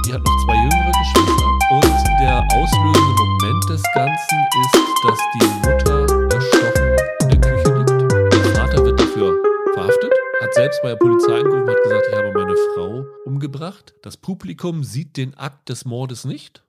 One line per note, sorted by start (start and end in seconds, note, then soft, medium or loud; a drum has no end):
0.04 0.17 C3 loud
0.04 closed hi-hat medium
0.16 0.26 C2 loud
0.26 1.17 C2 loud
0.26 0.45 C6 medium
0.26 closed hi-hat medium
0.49 0.67 G#5 medium
0.71 0.90 G5 medium
0.71 closed hi-hat medium
0.93 1.12 B5 medium
0.93 closed hi-hat medium
1.16 1.29 G2 loud
1.16 1.34 C6 loud
1.16 snare loud
1.16 closed hi-hat medium
1.28 1.38 C2 loud
1.28 snare medium
1.38 1.60 C2 loud
1.38 1.57 C6 medium
1.38 closed hi-hat medium
1.61 2.03 G5 medium
1.61 closed hi-hat medium
1.83 2.04 C2 loud
1.83 snare loud
1.83 open hi-hat medium
2.05 2.27 G1 loud
2.05 2.24 G5 medium
2.05 closed hi-hat medium
2.28 2.39 G1 loud
2.28 2.46 G#5 medium
2.39 2.71 G1 loud
2.50 2.69 G5 medium
2.50 closed hi-hat medium
2.72 3.80 G2 loud
2.72 2.91 B5 medium
2.72 closed hi-hat medium
2.95 3.13 C6 medium
2.95 snare loud
2.95 closed hi-hat medium
3.17 3.36 C6 medium
3.17 closed hi-hat medium
3.40 3.58 D6 medium
3.40 closed hi-hat medium
3.62 closed hi-hat medium
3.84 4.03 F5 medium
3.84 closed hi-hat medium
3.96 cross-stick medium
4.07 4.25 G#5 medium
4.29 4.48 G5 medium
4.29 closed hi-hat medium
4.52 4.70 B5 medium
4.52 closed hi-hat medium
4.63 closed hi-hat medium
4.74 4.93 C6 medium
4.74 snare loud
4.74 closed hi-hat medium
4.96 5.15 C6 medium
4.96 closed hi-hat medium
5.08 cross-stick loud
5.19 5.61 G#5 medium
5.19 closed hi-hat medium
5.41 snare loud
5.41 open hi-hat medium
5.63 5.85 C2 loud
5.63 5.82 C5 medium
5.63 closed hi-hat medium
5.86 6.32 C2 loud
5.86 6.04 G#4 medium
5.86 closed hi-hat medium
6.08 6.27 G4 medium
6.08 closed hi-hat medium
6.31 6.42 C3 loud
6.31 6.49 B4 medium
6.31 closed hi-hat medium
6.53 6.72 C5 medium
6.53 snare loud
6.53 closed hi-hat medium
6.75 6.97 C2 loud
6.75 6.94 C5 medium
6.75 closed hi-hat medium
6.98 7.16 D#5 medium
6.98 closed hi-hat medium
7.20 7.56 C3 loud
7.20 closed hi-hat medium
7.32 kick loud
7.42 7.61 C5 medium
7.42 closed hi-hat medium
7.55 7.64 D#2 loud
7.65 8.08 C3 loud
7.65 7.84 G#4 medium
7.65 closed hi-hat medium
7.87 8.06 G4 medium
7.87 closed hi-hat medium
8.10 8.53 G2 loud
8.10 8.28 B4 medium
8.10 closed hi-hat medium
8.32 8.51 C5 medium
8.32 snare loud
8.32 closed hi-hat medium
8.44 snare medium
8.55 8.76 C2 loud
8.55 8.73 C5 medium
8.55 closed hi-hat medium
8.77 8.98 C2 loud
8.77 9.19 G4 medium
8.77 closed hi-hat medium
8.99 snare loud
8.99 closed hi-hat medium
9.22 9.40 G4 medium
9.44 9.63 G#4 medium
9.66 9.85 G4 medium
9.89 10.07 B4 medium
10.11 10.30 C5 medium
10.34 10.52 C5 medium
10.56 10.75 D5 medium
11.01 11.19 F4 medium
11.23 11.42 G#4 medium
11.45 11.64 G4 medium
11.68 11.86 B4 medium
11.91 12.09 C5 medium
12.13 12.31 C5 medium
12.35 12.77 G#4 medium